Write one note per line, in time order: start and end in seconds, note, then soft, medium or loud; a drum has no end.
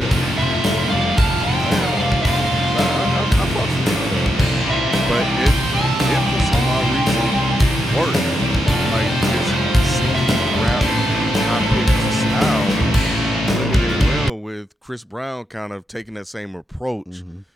0.00 0.10 G3 medium
0.00 0.13 C4 loud
0.00 3.35 C4 medium
0.00 0.10 E4 medium
0.10 0.30 F1 loud
0.10 0.36 F2 loud
0.10 0.36 C3 loud
0.10 0.38 F3 loud
0.10 2.24 A3 loud
0.10 2.27 C4 medium
0.10 2.25 F4 loud
0.10 kick loud
0.10 open hi-hat medium
0.36 0.57 F1 loud
0.36 0.62 F2 medium
0.36 0.63 C3 medium
0.36 0.64 F3 medium
0.36 0.88 C5 medium
0.36 0.89 E5 medium
0.63 0.84 F1 medium
0.63 0.89 F2 medium
0.63 0.89 C3 medium
0.63 0.91 F3 medium
0.63 snare medium
0.63 open hi-hat medium
0.89 1.11 F1 medium
0.89 1.14 F2 medium
0.89 1.16 C3 medium
0.89 1.16 F3 loud
0.89 1.16 D5 medium
0.89 1.18 F5 medium
1.16 1.37 F1 loud
1.16 1.41 F2 loud
1.16 1.42 C3 loud
1.16 1.43 F3 loud
1.16 1.43 F5 medium
1.16 1.43 A5 loud
1.16 kick loud
1.16 open hi-hat medium
1.42 1.64 F1 loud
1.42 1.68 F2 medium
1.42 1.69 C3 loud
1.42 1.70 F3 loud
1.42 1.94 C5 medium
1.42 1.88 G5 loud
1.58 snare soft
1.70 1.91 F1 loud
1.70 1.95 F2 medium
1.70 1.95 C3 medium
1.70 1.96 F3 medium
1.70 snare loud
1.70 open hi-hat medium
1.88 1.98 F5 loud
1.96 2.17 F1 medium
1.96 2.21 F2 medium
1.96 2.22 C3 medium
1.96 2.23 F3 medium
1.96 2.23 D5 medium
1.96 2.21 F5 medium
2.12 kick medium
2.22 2.44 F1 loud
2.22 2.49 F2 loud
2.22 2.49 C3 loud
2.22 2.51 F3 loud
2.22 4.38 A3 loud
2.22 3.28 C5 medium
2.22 3.27 F5 medium
2.22 kick medium
2.22 open hi-hat medium
2.27 4.41 C4 loud
2.27 4.39 F4 loud
2.50 2.71 F1 medium
2.50 2.76 F2 medium
2.50 2.77 C3 medium
2.50 2.77 F3 medium
2.77 2.97 F1 medium
2.77 3.02 F2 medium
2.77 3.03 C3 medium
2.77 3.04 F3 medium
2.77 snare loud
2.77 open hi-hat medium
3.04 3.24 F1 medium
3.04 3.30 F2 medium
3.04 3.30 C3 loud
3.04 3.32 F3 loud
3.31 3.51 F1 loud
3.31 3.57 F2 loud
3.31 3.58 C3 loud
3.31 3.58 F3 loud
3.31 kick loud
3.31 open hi-hat medium
3.58 3.78 F1 medium
3.58 3.84 F2 medium
3.58 3.85 C3 medium
3.58 3.85 F3 loud
3.73 snare soft
3.85 4.04 A1 medium
3.85 4.10 F2 medium
3.85 4.10 C3 medium
3.85 4.12 F3 medium
3.85 snare loud
3.85 open hi-hat medium
4.11 4.31 F1 medium
4.11 4.37 F2 medium
4.11 4.36 C3 medium
4.11 4.37 F3 medium
4.26 kick medium
4.37 4.58 C2 loud
4.37 4.63 C3 medium
4.37 6.51 E3 loud
4.37 4.64 G3 loud
4.37 4.65 C4 loud
4.37 kick medium
4.37 crash loud
4.43 6.53 E4 loud
4.64 4.85 C2 medium
4.64 4.91 C3 medium
4.64 4.92 G3 medium
4.64 4.92 C4 medium
4.68 5.17 C5 medium
4.68 5.23 E5 medium
4.91 5.12 C2 loud
4.91 5.18 C3 medium
4.91 5.18 G3 medium
4.91 5.19 C4 medium
4.91 snare loud
4.91 open hi-hat medium
5.18 5.39 C2 medium
5.18 5.45 C3 medium
5.18 5.46 G3 loud
5.18 5.47 C4 loud
5.18 5.45 D5 medium
5.18 5.48 G5 medium
5.46 5.65 C2 loud
5.46 5.72 C3 medium
5.46 5.72 G3 loud
5.46 5.74 C4 loud
5.46 5.71 G5 medium
5.46 5.74 C6 loud
5.46 kick loud
5.46 open hi-hat medium
5.73 5.92 C2 medium
5.73 5.98 C3 loud
5.73 5.99 G3 loud
5.73 6.00 C4 loud
5.73 6.23 E5 medium
5.73 6.26 A5 loud
5.99 6.19 C2 medium
5.99 6.25 C3 medium
5.99 6.26 G3 medium
5.99 6.27 C4 medium
5.99 snare loud
5.99 open hi-hat medium
6.26 6.46 C2 medium
6.26 6.51 C3 medium
6.26 6.52 G3 medium
6.26 6.54 C4 medium
6.26 6.51 D5 medium
6.26 6.52 G5 medium
6.40 kick medium
6.52 6.72 C2 loud
6.52 6.78 C3 medium
6.52 8.65 E3 loud
6.52 6.78 G3 loud
6.52 6.80 C4 loud
6.52 8.66 E4 loud
6.52 7.56 C5 medium
6.52 7.56 G5 medium
6.52 kick medium
6.52 open hi-hat medium
6.79 6.99 C2 medium
6.79 7.04 C3 medium
6.79 7.05 G3 medium
6.79 7.06 C4 medium
7.05 7.26 C2 medium
7.05 7.32 C3 medium
7.05 7.33 G3 medium
7.05 7.35 C4 medium
7.05 snare loud
7.05 open hi-hat medium
7.33 7.53 C2 medium
7.33 7.58 C3 medium
7.33 7.59 G3 medium
7.33 7.60 C4 medium
7.59 7.79 C2 loud
7.59 7.85 C3 loud
7.59 7.86 G3 loud
7.59 7.87 C4 loud
7.59 kick loud
7.59 open hi-hat medium
7.86 8.06 C2 loud
7.86 8.12 C3 loud
7.86 8.12 G3 medium
7.86 8.14 C4 medium
8.01 snare soft
8.13 8.33 F2 loud
8.13 8.37 C3 medium
8.13 8.39 G3 medium
8.13 8.40 C4 medium
8.13 snare loud
8.13 open hi-hat medium
8.39 8.60 C2 medium
8.39 8.65 C3 medium
8.39 8.65 G3 medium
8.39 10.81 C4 medium
8.55 kick medium
8.66 8.87 F1 loud
8.66 8.92 F2 loud
8.66 8.94 C3 medium
8.66 8.94 F3 loud
8.66 10.81 A3 medium
8.66 10.83 C4 loud
8.66 10.81 F4 medium
8.66 9.04 A4 medium
8.66 9.08 D5 loud
8.66 kick medium
8.66 open hi-hat medium
8.94 9.13 F1 medium
8.94 9.19 F2 medium
8.94 9.20 C3 medium
8.94 9.20 F3 medium
9.07 9.45 G4 medium
9.07 9.46 C5 medium
9.20 9.40 F1 loud
9.20 9.46 F2 medium
9.20 9.47 C3 medium
9.20 9.48 F3 medium
9.20 snare loud
9.20 open hi-hat medium
9.47 9.67 F1 medium
9.47 9.73 F2 loud
9.47 9.73 C3 loud
9.47 9.73 F3 loud
9.47 10.10 F4 medium
9.47 10.10 C5 loud
9.74 9.94 F1 loud
9.74 10.00 F2 loud
9.74 10.01 C3 loud
9.74 10.00 F3 loud
9.74 kick loud
9.74 open hi-hat medium
10.01 10.20 F1 medium
10.01 10.25 F2 medium
10.01 10.26 C3 medium
10.01 10.26 F3 loud
10.14 10.52 C5 medium
10.14 10.54 E5 loud
10.14 snare soft
10.27 10.46 F1 loud
10.27 10.52 F2 medium
10.27 10.53 C3 medium
10.27 10.53 F3 medium
10.27 snare loud
10.27 open hi-hat medium
10.53 10.73 F1 medium
10.53 10.79 F2 medium
10.53 10.79 C3 medium
10.53 10.79 F3 medium
10.53 10.79 A4 medium
10.53 10.82 D5 loud
10.68 kick medium
10.79 11.00 A1 loud
10.79 11.06 A2 medium
10.79 11.06 E3 loud
10.79 11.07 A3 loud
10.79 12.94 C4 loud
10.79 12.38 A4 medium
10.79 12.38 C5 medium
10.79 kick loud
10.79 open hi-hat medium
10.84 12.94 E4 loud
11.07 11.27 A1 medium
11.07 11.31 A2 medium
11.07 11.32 E3 medium
11.07 11.33 A3 medium
11.32 11.53 A1 medium
11.32 11.58 A2 medium
11.32 11.59 E3 medium
11.32 11.60 A3 medium
11.32 snare medium
11.32 open hi-hat medium
11.60 11.79 A1 medium
11.60 11.85 A2 medium
11.60 11.86 E3 medium
11.60 11.87 A3 loud
11.87 12.07 A1 loud
11.87 12.12 A2 loud
11.87 12.13 E3 loud
11.87 12.13 A3 loud
11.87 kick loud
11.87 open hi-hat medium
12.13 12.33 A1 medium
12.13 12.40 A2 medium
12.13 12.40 E3 medium
12.13 12.41 A3 medium
12.29 snare soft
12.41 12.60 D2 loud
12.41 12.65 A2 medium
12.41 12.66 E3 medium
12.41 12.66 A3 loud
12.41 snare loud
12.41 open hi-hat medium
12.67 12.87 A1 medium
12.67 12.92 A2 medium
12.67 12.93 E3 medium
12.67 12.93 A3 medium
12.67 snare medium
12.81 floor tom medium
12.93 13.44 A1 loud
12.93 13.45 A2 loud
12.93 13.46 E3 loud
12.93 13.47 A3 loud
12.93 kick loud
12.93 crash loud
12.93 crash medium
13.47 13.73 A1 medium
13.47 13.69 A2 medium
13.47 13.69 E3 medium
13.47 snare loud
13.47 crash medium
13.73 14.00 F2 medium
13.73 13.99 F3 loud
13.73 14.00 C4 loud
13.73 14.00 F4 loud
13.73 kick loud
13.88 snare soft
14.00 14.26 D2 loud
14.00 14.27 D3 loud
14.00 14.27 A3 loud
14.00 14.27 D4 loud
14.00 kick loud
14.00 crash medium
14.26 14.30 A2 medium